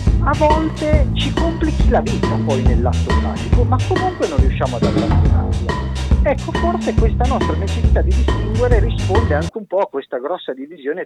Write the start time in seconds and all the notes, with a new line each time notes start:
0.07 A1, kick, closed hi-hat
0.33 C2, closed hi-hat
0.50 B1, cross-stick, closed hi-hat
0.76 closed hi-hat
0.93 A1, kick, closed hi-hat
1.20 closed hi-hat
1.37 B1, cross-stick, closed hi-hat
1.63 C2, open hi-hat
1.80 D2, kick, closed hi-hat
2.07 B1, closed hi-hat
2.23 A1, cross-stick, closed hi-hat
2.49 closed hi-hat
2.66 E2, kick, closed hi-hat
2.93 closed hi-hat
3.09 D2, cross-stick, closed hi-hat
3.36 F#1, closed hi-hat
3.53 G1, kick, closed hi-hat
3.78 A1, closed hi-hat
3.95 G1, cross-stick, closed hi-hat
4.22 closed hi-hat
4.38 B1, kick, closed hi-hat
4.65 closed hi-hat
4.81 G1, snare
4.96 snare
5.08 F#1, floor tom
5.25 G1, kick, closed hi-hat
5.51 B1, closed hi-hat
5.68 C2, cross-stick, closed hi-hat
5.95 closed hi-hat
6.11 B1, kick, closed hi-hat
6.38 closed hi-hat
6.54 D2, cross-stick, closed hi-hat
6.81 closed hi-hat
6.97 C2, kick, closed hi-hat
7.24 D2, closed hi-hat
7.41 E2, cross-stick, closed hi-hat
7.67 closed hi-hat
7.84 C2, kick, closed hi-hat
8.11 closed hi-hat
8.28 A1, cross-stick, closed hi-hat
8.54 G1, closed hi-hat
8.71 A1, kick, closed hi-hat
8.98 G1, closed hi-hat
9.15 E2, cross-stick, closed hi-hat
9.41 closed hi-hat